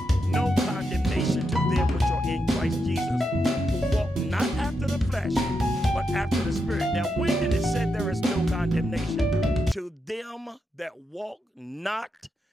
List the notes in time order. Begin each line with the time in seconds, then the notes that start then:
Already playing: B3 C#4 B5
0.09 F#2 E3 G#3 F#4, kick, closed hi-hat, muted conga
0.23 F#2, closed hi-hat
0.32 C#3 F#3 B3 D#4 F#5, closed hi-hat
0.46 F#2, closed hi-hat
0.56 F#3 B3 C#4, snare, closed hi-hat, high conga
0.69 C#3 F#3 B3 D#4, closed hi-hat
0.81 muted fingered electric bass stroke, open hi-hat
0.93 C#2, closed hi-hat
1.05 kick, snare, muted conga, low conga
1.16 C#3 F#3 B3 D#4, snare
1.28 F#3, muted conga, high conga
1.41 high tom
1.51 E2 B3 F#4, mid tom, high conga
1.55 B5
1.65 C#3 F#3 B3 F#4
1.76 C#2 G#5, floor tom, muted conga
1.89 B3 C#4, floor tom
2.00 B1 G#5, kick, closed hi-hat, muted conga
2.23 C#3 F#3 B3 E4, closed hi-hat
2.37 A1 B3 E4
2.48 snare, closed hi-hat, high conga
2.61 E2 C#3 F#3 B3 E4
2.72 closed hi-hat, muted conga, high conga
2.86 F#2
2.96 F#5, muted fingered electric bass stroke, closed hi-hat, muted conga
3.10 B2
3.20 E5, closed hi-hat, muted conga
3.32 F#2 C#3 F#3 B3 E4
3.44 E5, snare, closed hi-hat, high conga
3.56 F#2 C#3 F#3 B3 C#4
3.68 kick, open hi-hat
3.81 G#1 C#5
3.92 F#1, kick, closed hi-hat, muted conga
4.15 C#3 F#3 B3 E4, closed hi-hat, low conga
4.29 F#2 B3 D#4, snare
4.40 snare, closed hi-hat, high conga
4.53 C#2 C#3 F#3 B3 D#4
4.64 kick, closed hi-hat
4.77 F#1
4.88 closed hi-hat, muted conga, high conga
5.01 F#2, kick
5.12 F#1, closed hi-hat, muted conga
5.24 C#3 F#3 B3 E4
5.35 E1 A#5, snare, closed hi-hat
5.49 C#3 F#3 B3 F#4
5.60 A#1 G#5, kick, open hi-hat, high conga
5.72 muted fingered electric bass stroke, snare
5.84 G1 G5, kick, closed hi-hat, muted conga
6.08 D3 G3 C4 F4, closed hi-hat
6.20 F1
6.31 snare, closed hi-hat, high conga
6.44 C2 D3 G3 C4 E4
6.56 closed hi-hat, muted conga, high conga
6.68 D2, snare
6.79 F5, muted fingered electric bass stroke, closed hi-hat, muted conga
6.93 G2
7.04 E5, closed hi-hat, muted conga
7.16 D2 D3 G3 C4 F4
7.27 D5, snare, closed hi-hat, high conga
7.40 D2 D3 G3 C4 F4
7.50 E3 A3 D4 G4, muted fingered electric bass stroke, kick, open hi-hat
7.64 A1 F#5
7.75 A1, closed hi-hat, muted conga
7.98 E3 A3 D4 G4, closed hi-hat, low conga
8.12 A2 D4
8.23 snare, closed hi-hat, high conga
8.35 E2 E3 A3 D4 F#4
8.47 kick, closed hi-hat, muted conga
8.60 A1
8.71 high tom, muted conga, high conga
8.84 A2
8.96 A1, snare, muted conga
9.08 E3 A3 D4 E4
9.19 G1 D5, kick
9.31 E3 A3 D4 F#4, mid tom
9.43 C#2 E5, kick, high conga
9.56 muted fingered electric bass stroke, kick
9.67 B1, kick, closed hi-hat, muted conga